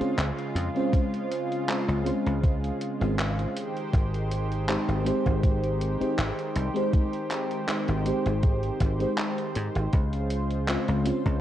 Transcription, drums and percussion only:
0.01 closed hi-hat soft
0.19 clap loud
0.19 closed hi-hat medium
0.39 closed hi-hat soft
0.56 closed hi-hat medium
0.76 closed hi-hat soft
0.93 kick loud
0.93 closed hi-hat medium
1.14 closed hi-hat soft
1.31 closed hi-hat medium
1.52 closed hi-hat soft
1.69 clap loud
1.69 closed hi-hat medium
1.89 closed hi-hat soft
2.06 closed hi-hat medium
2.26 closed hi-hat soft
2.43 kick loud
2.43 closed hi-hat medium
2.64 closed hi-hat soft
2.81 closed hi-hat medium
3.01 closed hi-hat soft
3.19 clap loud
3.19 closed hi-hat medium
3.39 closed hi-hat soft
3.57 closed hi-hat medium
3.77 closed hi-hat soft
3.93 kick loud
3.93 closed hi-hat medium
4.14 closed hi-hat soft
4.31 closed hi-hat medium
4.52 closed hi-hat soft
4.69 clap loud
4.69 closed hi-hat medium
4.89 closed hi-hat soft
5.06 closed hi-hat medium
5.26 kick medium
5.26 closed hi-hat soft
5.43 kick loud
5.43 closed hi-hat medium
5.64 closed hi-hat soft
5.81 closed hi-hat medium
6.01 closed hi-hat soft
6.19 clap loud
6.19 closed hi-hat medium
6.39 closed hi-hat soft
6.56 closed hi-hat medium
6.76 closed hi-hat soft
6.93 kick loud
6.93 closed hi-hat medium
7.13 closed hi-hat soft
7.31 clap medium
7.31 closed hi-hat medium
7.51 closed hi-hat soft
7.69 clap loud
7.69 closed hi-hat medium
7.88 closed hi-hat soft
8.06 closed hi-hat medium
8.26 closed hi-hat soft
8.43 kick loud
8.43 closed hi-hat medium
8.63 closed hi-hat soft
8.81 kick medium
8.81 closed hi-hat medium
9.00 closed hi-hat soft
9.18 clap loud
9.18 closed hi-hat medium
9.38 closed hi-hat soft
9.55 closed hi-hat loud
9.75 closed hi-hat soft
9.93 kick loud
9.93 closed hi-hat medium
10.13 closed hi-hat soft
10.30 closed hi-hat loud
10.50 closed hi-hat soft
10.68 clap loud
10.68 closed hi-hat medium
10.88 closed hi-hat soft
11.06 closed hi-hat medium
11.26 kick medium
11.26 closed hi-hat soft

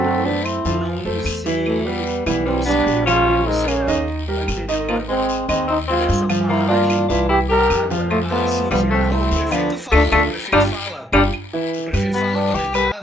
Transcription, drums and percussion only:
0.04 long guiro medium
0.45 short guiro medium
0.45 claves medium
0.65 short guiro medium
0.85 long guiro medium
1.25 short guiro medium
1.25 claves medium
1.46 short guiro medium
1.66 long guiro medium
1.66 claves medium
2.06 short guiro medium
2.26 short guiro medium
2.26 claves medium
2.47 long guiro medium
2.87 short guiro medium
3.07 short guiro medium
3.07 claves medium
3.27 long guiro medium
3.68 short guiro medium
3.68 claves medium
3.88 short guiro medium
4.08 long guiro medium
4.48 short guiro medium
4.48 claves medium
4.69 short guiro medium
4.89 long guiro medium
4.89 claves medium
5.29 short guiro medium
5.49 short guiro medium
5.49 claves medium
5.69 long guiro medium
6.09 short guiro medium
6.30 short guiro medium
6.30 claves medium
6.49 long guiro medium
6.90 short guiro medium
6.90 claves medium
7.10 short guiro medium
7.30 long guiro medium
7.70 short guiro medium
7.70 claves medium
7.91 short guiro medium
8.10 long guiro medium
8.10 claves medium
8.51 short guiro medium
8.71 short guiro medium
8.71 claves medium
8.91 long guiro medium
9.31 short guiro medium
9.51 short guiro medium
9.51 claves medium
9.92 long guiro loud
9.92 claves loud
10.12 long guiro loud
10.12 claves loud
10.52 long guiro medium
10.52 claves loud
11.13 long guiro loud
11.13 claves loud
11.33 long guiro medium
11.33 claves medium
11.73 short guiro medium
11.94 short guiro medium
11.94 claves medium
12.14 long guiro medium
12.54 short guiro medium
12.74 short guiro medium
12.74 claves medium

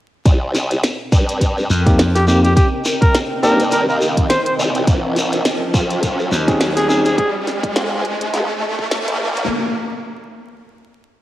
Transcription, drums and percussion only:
0.26 kick loud
0.26 closed hi-hat medium
0.26 shekere medium
0.55 snare soft
0.55 closed hi-hat soft
0.55 shekere medium
0.71 closed hi-hat medium
0.71 shekere soft
0.84 snare loud
0.84 closed hi-hat medium
0.84 shekere medium
1.12 kick loud
1.12 closed hi-hat soft
1.12 shekere medium
1.29 closed hi-hat medium
1.29 shekere soft
1.41 kick medium
1.41 closed hi-hat medium
1.41 shekere soft
1.58 shekere soft
1.70 shekere medium
1.86 kick loud
1.86 closed hi-hat medium
1.86 shekere soft
1.99 snare loud
1.99 closed hi-hat medium
1.99 shekere medium
2.15 snare medium
2.15 closed hi-hat medium
2.28 shekere medium
2.44 closed hi-hat medium
2.44 shekere soft
2.56 kick loud
2.56 closed hi-hat medium
2.56 shekere medium
2.85 snare soft
2.85 closed hi-hat soft
2.85 shekere medium
3.02 kick loud
3.02 closed hi-hat medium
3.15 snare loud
3.15 closed hi-hat medium
3.15 shekere medium
3.43 closed hi-hat soft
3.43 shekere medium
3.60 closed hi-hat medium
3.60 shekere soft
3.71 snare soft
3.71 closed hi-hat medium
3.71 shekere medium
3.89 shekere soft
4.01 shekere medium
4.17 kick medium
4.17 closed hi-hat medium
4.17 shekere soft
4.30 snare loud
4.30 closed hi-hat medium
4.30 shekere soft
4.46 closed hi-hat medium
4.60 shekere medium
4.75 closed hi-hat medium
4.75 shekere soft
4.87 kick loud
4.87 closed hi-hat medium
4.87 shekere medium
5.16 snare soft
5.16 closed hi-hat soft
5.16 shekere medium
5.32 closed hi-hat medium
5.32 shekere soft
5.45 snare loud
5.45 closed hi-hat medium
5.45 shekere medium
5.74 kick loud
5.74 closed hi-hat soft
5.74 shekere loud
5.90 closed hi-hat medium
5.90 shekere soft
6.03 kick medium
6.03 closed hi-hat medium
6.03 shekere medium
6.19 shekere soft
6.32 shekere medium
6.48 kick loud
6.48 closed hi-hat medium
6.48 shekere soft
6.61 snare loud
6.61 closed hi-hat medium
6.61 shekere medium
6.77 snare medium
6.77 closed hi-hat medium
6.90 shekere medium
7.05 closed hi-hat medium
7.05 shekere soft
7.18 kick loud
7.18 closed hi-hat medium
7.47 snare soft
7.47 closed hi-hat soft
7.63 kick loud
7.63 closed hi-hat medium
7.76 snare loud
7.76 closed hi-hat medium
8.05 closed hi-hat soft
8.21 closed hi-hat medium
8.34 snare soft
8.34 closed hi-hat medium
8.79 kick medium
8.91 snare loud
8.91 closed hi-hat medium
9.08 closed hi-hat medium
9.37 closed hi-hat medium

